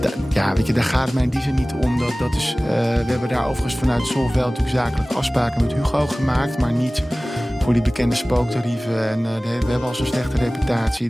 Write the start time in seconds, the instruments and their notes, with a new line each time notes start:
Already playing: grand piano C4 D#4 F4 G4 A#4
0.07 snare, closed hi-hat
0.19 fretless electric bass C#2
0.31 fretless electric bass C#3, kick, closed hi-hat
0.43 grand piano C4 D#4 F4 G#4
0.50 grand piano A#4
0.57 fretless electric bass D#2, kick, closed hi-hat
0.70 snare
0.82 fretless electric bass F2, snare, closed hi-hat
0.95 kick, snare
1.06 snare, closed hi-hat
1.20 fretless electric bass D#2, kick
1.32 fretless electric bass C#2, closed hi-hat
1.36 soprano saxophone G5
1.44 fretless electric bass D2
1.57 fretless electric bass D#2, grand piano A#3 D4 F4 G4, kick, closed hi-hat
1.83 soprano saxophone A#5, kick, closed hi-hat
1.95 fretless electric bass D#2, snare
1.99 soprano saxophone C6
2.08 soprano saxophone A#5, snare, closed hi-hat
2.20 fretless electric bass D#2
2.33 fretless electric bass D#3, grand piano A#3 D4 F4 A4, soprano saxophone G5, kick, closed hi-hat
2.39 grand piano A#4
2.58 fretless electric bass D#3, kick, closed hi-hat
2.84 closed hi-hat
2.96 fretless electric bass D#2, kick, snare
3.08 fretless electric bass F2, grand piano A3 C4 D#4 G4, snare, closed hi-hat
3.20 grand piano A3 C4 D#4 F4
3.33 fretless electric bass C2, soprano saxophone G5, closed hi-hat
3.46 fretless electric bass A1
3.59 fretless electric bass A#1, grand piano G#3 C4 D4 G4, kick, closed hi-hat
3.84 soprano saxophone A#5, kick, closed hi-hat
3.96 fretless electric bass A#1, grand piano G#3 C4 D4 G4, soprano saxophone C6, snare
4.10 soprano saxophone A#5, snare, closed hi-hat
4.21 fretless electric bass A#1
4.30 soprano saxophone F#5
4.34 fretless electric bass A#2, soprano saxophone G5, kick, closed hi-hat
4.47 grand piano G#3 C4 D4 G4
4.60 fretless electric bass C2, kick, closed hi-hat
4.73 snare
4.85 fretless electric bass D2, snare, closed hi-hat
4.98 kick, snare
5.05 soprano saxophone E5
5.10 soprano saxophone F5, snare, closed hi-hat
5.22 fretless electric bass C2
5.35 fretless electric bass C#2, closed hi-hat
5.47 fretless electric bass D2
5.59 fretless electric bass D#2, grand piano D3 A#3 F4 G4, soprano saxophone D#5, kick, closed hi-hat
5.85 kick, closed hi-hat
5.98 fretless electric bass D#2, soprano saxophone D5, snare
6.10 soprano saxophone D5, snare, closed hi-hat
6.23 fretless electric bass D#2
6.35 grand piano D3 A#3 F4 G4, fretless electric bass D#3, kick, closed hi-hat
6.60 fretless electric bass D#3, soprano saxophone D#5, kick, closed hi-hat
6.75 snare
6.86 snare, closed hi-hat
6.98 fretless electric bass D#2, kick, snare
7.10 fretless electric bass D#3, soprano saxophone F5, snare, closed hi-hat
7.22 grand piano A#3 D4 F4 G4
7.36 fretless electric bass A#2, closed hi-hat
7.49 fretless electric bass A1
7.60 fretless electric bass A#1, grand piano C4 D#4 F4 G#4, soprano saxophone D#5, kick, closed hi-hat
7.86 kick, closed hi-hat
7.97 fretless electric bass A#1, grand piano C4 D#4 F4 G#4
8.11 soprano saxophone F5, snare, closed hi-hat
8.24 fretless electric bass A#1
8.36 fretless electric bass A#2, soprano saxophone F5, kick, closed hi-hat
8.48 grand piano C4 D#4 F4 G#4
8.64 soprano saxophone D#5
9.37 soprano saxophone C5
9.61 fretless electric bass C2, grand piano D4 D#4 G4 A#4, kick, crash
9.87 closed hi-hat
9.98 fretless electric bass C2, grand piano D4 D#4 G4 A#4, snare
10.12 soprano saxophone D#5, snare, closed hi-hat
10.24 fretless electric bass C2
10.36 fretless electric bass C3, grand piano D4 D#4 G4 A#4, soprano saxophone F5, kick, open hi-hat
10.51 soprano saxophone G5
10.62 fretless electric bass C3, kick, closed hi-hat
10.75 snare
10.87 kick, closed hi-hat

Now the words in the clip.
ja, weet je, daar gaat het mij in die zin niet om. Dat, dat is, eh, we hebben daar overigens vanuit Solve wel natuurlijk zakelijke afspraken met Hugo gemaakt. Maar niet voor die bekende spooktarieven. En eh, we hebben al zo'n slechte reputatie.